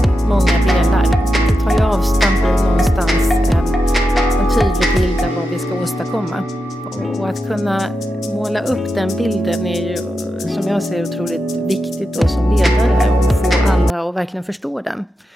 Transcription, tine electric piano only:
X:1
M:4/4
L:1/16
Q:"Swing 16ths" 1/4=138
K:Bdor
V:1 name="Tine electric piano"
[B,CEG]6 [B,CEG] z8 z | [A,CEG]6 [A,CEG] z8 z | [B,DFG]6 [B,DFG] z8 z | [B,,CDFA]16 |
[A,,B,CEG]16 | [F,,A,CEG]16 | [E,B,DFG]16 | [A,CDF]6 [A,CDF] z3 [A,CDG]3 [A,CDG]3 |]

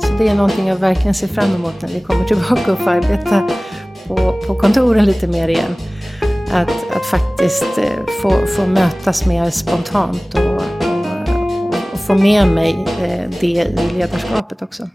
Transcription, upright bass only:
X:1
M:9/8
L:1/16
Q:3/8=87
K:Ab
V:1 name="Upright bass" clef=bass
A,,, z E,,2 E,,6- E,, A,,,2 z A,,,4 | A,,,2 A,,,2 A,,8 z2 A,,,2 z A,,, | A,,, z C,,2 C,,6- C,, A,,,2 z A,,,4 | A,,,2 A,,,2 A,,8 z2 A,,,2 z A,,, |
A,,, z G,,,2 G,,,6- G,,, A,,,2 z A,,,4 | A,,,2 A,,,2 A,,8 z2 A,,,2 z A,,, | A,,, z G,,,2 G,,,6- G,,, A,,,2 z A,,,4 |]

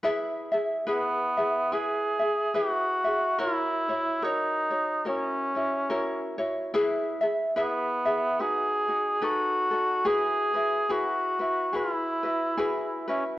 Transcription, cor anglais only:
X:1
M:4/4
L:1/8
Q:"Swing" 1/4=72
K:E
V:1 name="Cor anglais"
z2 B,2 G2 F2 | E2 D2 C3 z | z2 B,2 G2 F2 | G2 F2 E3 C |]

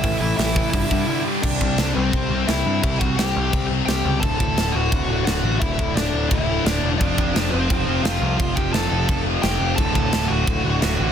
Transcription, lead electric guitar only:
X:1
M:4/4
L:1/16
Q:1/4=173
K:Glyd
V:1 name="Lead electric guitar"
[Ee]2 [Ee]2 [Ee]8- [Ee]2 z2 | [K:Clyd] [Dd]6 [Cc]6 [Ee]4 | [Ee]2 [Ff]2 [Gg]6 z2 [Gg]4 | [Aa]2 [Aa]4 [Ff]6 [Ff]4 |
[Ee]4 [Dd]4 [Ee]4 [Dd]3 z | [Dd]6 [Cc]6 [=F=f]4 | [=F=f]2 [Gg]2 [Aa]6 z2 [Gg]4 | [Aa]2 [Aa]4 [Ff]6 [Ff]4 |]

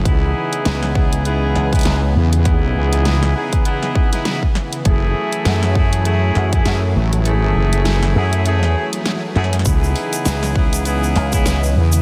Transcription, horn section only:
X:1
M:4/4
L:1/16
Q:"Swing 16ths" 1/4=100
K:C#m
V:1 name="Horn section"
[B,DEG]6 [B,DEG]2 [B,DEG]3 [B,DEG]2 z3 | [B,DEG]6 [B,DEG]2 [B,DEG]3 [B,DEG]2 z3 | [A,CEG]6 [A,CEG]2 [A,CEG]3 [A,CEG]2 z3 | [A,CEG]6 [A,CEG]2 [A,CEG]3 z3 [A,CEG] z |
[B,DEG]6 [B,DEG]2 [B,DEG]3 [B,DEG]2 z3 |]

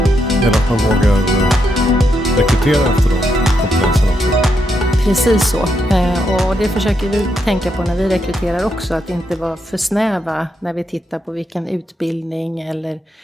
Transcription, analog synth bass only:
X:1
M:4/4
L:1/16
Q:1/4=123
K:Em
V:1 name="Analog synth bass" clef=bass
z E,,, E,,, E,,, z E,,, B,,, E,,, z2 E,,, E,,, z B,,, E,,, E,,, | z E,,, E,,, E,,, z E,,, B,,, E,,, z2 E,,, E,,, z E,,, E,, E,,, | z B,,, B,,, B,,, z B,,, A,,, B,,, z2 B,,, B,,, z F,,, B,,, B,,, | z B,,, B,,, B,,, z B,,, A,,, B,,, z2 B,,, B,,, z F,,, B,,, B,,, |
z A,,, A,,, A,,, z A,,, G,,, A,,, z2 A,,, A,,, z E,, A,,, A,,, | z A,,, A,,, A,,, z A,,, G,,, A,,, z2 A,,, A,,, z A,,, A,,, A,, |]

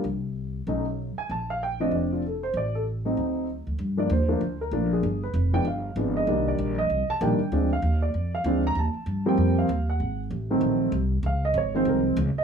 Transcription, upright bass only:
X:1
M:4/4
L:1/8
Q:"Swing" 1/4=193
K:Gm
V:1 name="Upright bass" clef=bass
C,,4 =B,,,3 z | B,,,4 F,,,4 | A,,,4 D,,3 D,, | G,,2 E,,2 D,,2 B,,,2 |
G,,,2 F,,,2 G,,,2 _A,,,2 | C,,2 B,,,2 C,, z B,,, z | D,,2 E,,2 F,,2 D,,2 | E,, z G,,2 F,,2 E,,2 |
_A,,,2 =A,,,2 B,,,2 C,,2 | _D,,2 _A,,,2 C,,2 D,, z |]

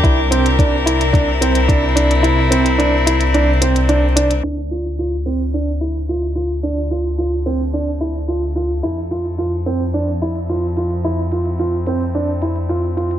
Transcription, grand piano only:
X:1
M:4/4
L:1/8
Q:1/4=109
K:Dm
V:1 name="Grand piano"
E C D E D C D D | E C D E D C D D | D F F C D E F F | D F F C D E F F |
E F F C D E F F | E F F C D E F F |]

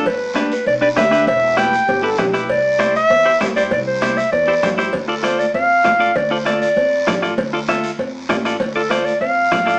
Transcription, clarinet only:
X:1
M:4/4
L:1/8
Q:1/4=197
K:Ddor
V:1 name="Clarinet"
B2 z B d d e2 | e2 g3 z3 | d3 e3 z d | d c2 e d3 z |
z A c d f4 | d c d d4 z | z8 | z A c d f4 |]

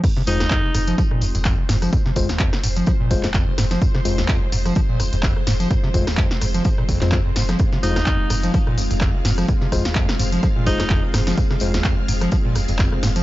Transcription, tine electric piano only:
X:1
M:4/4
L:1/16
Q:"Swing 16ths" 1/4=127
K:Fm
V:1 name="Tine electric piano"
z2 [A,Fc] z12 z | z2 [A,Fc] z6 z [A,Fc] z4 z | z2 [A,Fc] z12 z | z2 [A,Fc] z8 [A,Fc] z4 |
z2 [A,Fc] z12 z | z2 [A,Fc] z6 z [A,Fc] z4 z | z2 [A,Fc] z12 z |]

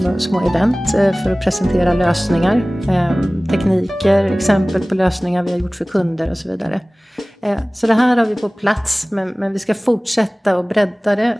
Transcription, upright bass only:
X:1
M:3/4
L:1/8
Q:"Swing" 1/4=151
K:A
V:1 name="Upright bass" clef=bass
E,,2 B,,,2 D,,2 | B,,, z E,,,2 G,,,2 | A,,,2 C,,2 E,,2 | A,, z F,,2 E,,2 |
z6 | z6 | z6 | z6 |]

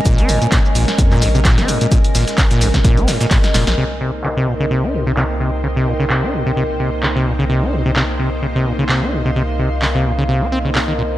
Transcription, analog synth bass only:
X:1
M:4/4
L:1/16
Q:"Swing 16ths" 1/4=129
K:Cphr
V:1 name="Analog synth bass" clef=bass
B,,,2 A,,, z3 B,,, z F,,2 B,,,3 A,,, z2 | z2 A,,, z3 B,,, z2 B,,, z4 F,,, B,,, | C,,16- | C,,16- |
C,,16- | C,,16 |]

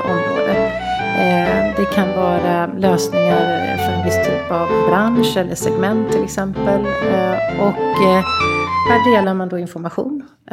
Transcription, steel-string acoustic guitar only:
X:1
M:4/4
L:1/8
Q:"Swing" 1/4=130
K:D
V:1 name="Steel-string acoustic guitar"
[E,G,CEA] [CEA] [E,G,CEA] z [E,G,CEA] z [E,G,CEA] z | [E,B,DG] [B,DG] [E,B,DG] z [E,G,CEA] z [E,G,CEA] z | [D,A,=CFA] [CFA] [D,A,CFA] z [D,A,CFA] z [D,A,CFA] z | [D,A,=CFA] [CFA] [D,A,CFA] z [D,A,CFA] z [D,A,CFA] z |
[D,=F,=CDA] [CDA] [D,F,CDA] z [D,F,CDA] z [D,F,CDA] z |]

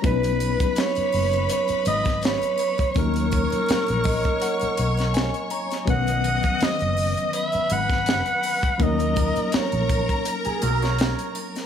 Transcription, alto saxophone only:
X:1
M:4/4
L:1/8
Q:"Swing 16ths" 1/4=82
K:B
V:1 name="Alto saxophone"
B2 c2 c d c2 | A6- A z | f2 d2 e f3 | d2 c2 z4 |]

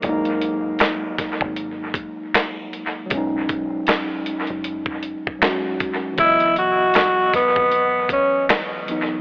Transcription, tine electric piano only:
X:1
M:4/4
L:1/8
Q:"Swing 16ths" 1/4=78
K:C#dor
V:1 name="Tine electric piano"
[F,G,A,D]8 | [F,G,CD]6 [F,G,CF]2 | [E,F,B,d]6- [E,F,B,d] [E,F,B,D] |]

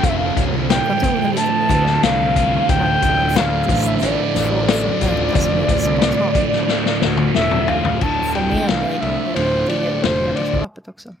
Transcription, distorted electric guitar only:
X:1
M:4/4
L:1/8
Q:1/4=90
K:Dm
V:1 name="Distorted electric guitar" clef=bass
[D,,D,A,F]2 A,, D, A, D, A, F | D,,2 A,, D, A, D, A, F | D,,2 A,, D, A, D, A, F | [D,,A,,D,]4 [D,,A,,D,]4 |]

